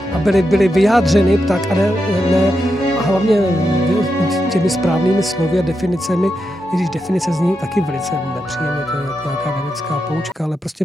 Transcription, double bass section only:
0.11 D2
0.32 D2
0.53 D2
0.73 D2
0.93 E2
1.55 G2
2.17 F2
2.79 C#2
3.40 F#2
4.03 F#2
4.67 B1
5.31 D2
5.95 F#1
7.21 F1
7.83 F#1
8.45 B1
9.68 A#1

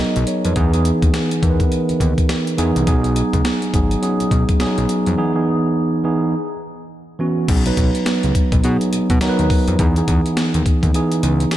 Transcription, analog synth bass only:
0.16 B1
0.45 F2
0.56 E2
1.03 D#2
1.43 E2
1.90 D#2
2.01 D#2
2.59 E2
2.76 C2
2.87 B1
3.34 C#2
3.74 G#1
4.20 B1
4.31 B1
4.60 B1
4.78 B1
5.07 F2
7.49 B1
7.78 B1
8.24 C#2
8.52 B1
8.64 B2
8.93 B2
9.10 B2
9.22 D#2
9.39 D#2
9.68 F2
9.79 E2
10.08 E2
10.54 D#2
10.83 D#2
11.23 C#2

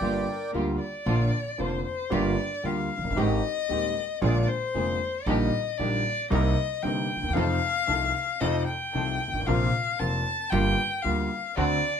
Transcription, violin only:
Already playing: G4
0.27 A#4
0.80 D5
1.60 C5
1.85 C5
2.12 D5
2.65 F5
3.18 D#5
4.23 D5
4.48 C5
5.27 D#5
5.78 D5
6.31 D#5
6.83 G5
7.34 F5
8.40 D#5
8.67 G5
9.47 F5
9.99 A5
10.50 G5
11.02 F5
11.55 D5

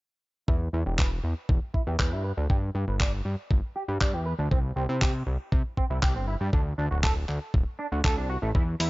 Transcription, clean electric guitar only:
0.48 E4
0.73 E4
0.86 G4
0.99 B4
1.74 E4
1.87 G4
1.99 B4
2.12 E4
2.24 B4
2.37 D4
2.50 G4
2.75 G4
2.88 B4
3.00 D5
3.76 G4
3.89 B4
4.01 D5
4.14 G4
4.26 B4
4.39 D4
4.51 C4
4.76 C4
4.89 E4
5.02 G4
5.77 C4
5.90 E4
6.02 G4
6.16 C4
6.28 E4
6.41 G3
6.53 D4
6.78 D4
6.91 F#4
7.03 A4
7.79 D4
7.92 F#4
8.05 A4
8.17 D4
8.30 F#4
8.43 A3
8.55 E4
8.80 E4

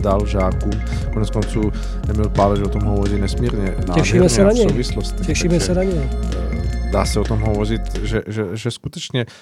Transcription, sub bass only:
Already playing: A#1
1.01 F#1
2.03 C#2
2.24 F#1
2.65 A#1
3.46 F1
4.19 F1
4.28 F#1
5.91 A#1
7.55 F#1

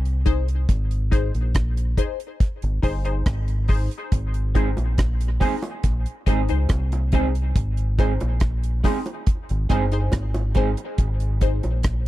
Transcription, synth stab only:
0.26 D#4 G#4 C5
1.11 D#4 G#4 C5
1.98 D#4 G#4 C5
2.82 D#4 G#4 C5
3.05 D#4 G#4 C5
3.69 D#4 G#4 C5
4.55 D#4 G#4 C5
5.41 D#4 G#4 C5
6.26 D#4 G#4 C5
6.49 D#4 G#4 C5
7.13 D#4 G#4 C5
7.99 D#4 G#4 C5
8.84 D#4 G#4 C5
9.70 D#4 G#4 C5
9.92 D#4 G#4 C5
10.55 D#4 G#4 C5
11.41 D#4 G#4 C5

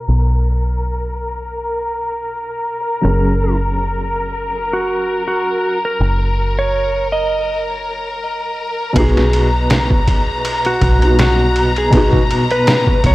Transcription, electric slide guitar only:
3.05 A#4
4.73 F#4
5.28 F#4
5.85 A#4
6.59 C#5
7.12 D#5
8.98 G#4
10.66 F#4
11.20 F#4
11.78 G#4
12.52 B4
13.06 C#5

